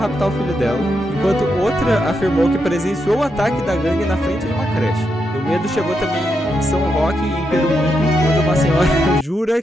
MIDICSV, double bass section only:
0, 0, Header, 1, 2, 480
1, 0, Start_track
1, 0, Key_signature, 2, "major"
1, 0, Tempo, 344630
1, 146, Time_signature, 3, 2, 24, 8
1, 2064, Tempo, 368550
1, 4464, Key_signature, 4, "minor"
1, 4464, Tempo, 354610
1, 6864, Tempo, 345224
1, 12579, End_track
2, 0, Start_track
2, 0, Title_t, "Double bass section"
2, 0, Program_c, 0, 48
2, 149, Note_on_c, 0, 38, 54
2, 573, Note_off_c, 0, 38, 0
2, 629, Note_on_c, 0, 38, 55
2, 1049, Note_off_c, 0, 38, 0
2, 1104, Note_on_c, 0, 38, 55
2, 1526, Note_off_c, 0, 38, 0
2, 1572, Note_on_c, 0, 38, 62
2, 2001, Note_off_c, 0, 38, 0
2, 2058, Note_on_c, 0, 31, 60
2, 2472, Note_off_c, 0, 31, 0
2, 2524, Note_on_c, 0, 33, 56
2, 2951, Note_off_c, 0, 33, 0
2, 3013, Note_on_c, 0, 38, 55
2, 3444, Note_off_c, 0, 38, 0
2, 3501, Note_on_c, 0, 38, 47
2, 3930, Note_off_c, 0, 38, 0
2, 3977, Note_on_c, 0, 38, 42
2, 4404, Note_off_c, 0, 38, 0
2, 4455, Note_on_c, 0, 32, 53
2, 4553, Note_off_c, 0, 32, 0
2, 4692, Note_on_c, 0, 35, 47
2, 4933, Note_off_c, 0, 35, 0
2, 4938, Note_on_c, 0, 37, 51
2, 5176, Note_off_c, 0, 37, 0
2, 5176, Note_on_c, 0, 40, 54
2, 5417, Note_off_c, 0, 40, 0
2, 5421, Note_on_c, 0, 39, 61
2, 5661, Note_off_c, 0, 39, 0
2, 5661, Note_on_c, 0, 37, 53
2, 5898, Note_on_c, 0, 33, 54
2, 5901, Note_off_c, 0, 37, 0
2, 7099, Note_off_c, 0, 33, 0
2, 7340, Note_on_c, 0, 32, 58
2, 8734, Note_off_c, 0, 32, 0
2, 8793, Note_on_c, 0, 37, 65
2, 10195, Note_off_c, 0, 37, 0
2, 10222, Note_on_c, 0, 39, 70
2, 11655, Note_off_c, 0, 39, 0
2, 11655, Note_on_c, 0, 37, 69
2, 12579, Note_off_c, 0, 37, 0
2, 12579, End_track
0, 0, End_of_file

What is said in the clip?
raptar o filho dela, enquanto outra afirmou que presenciou o ataque da gangue na frente de uma creche. E o medo chegou também em São Roque e em Peruíbe, onde uma senhora jura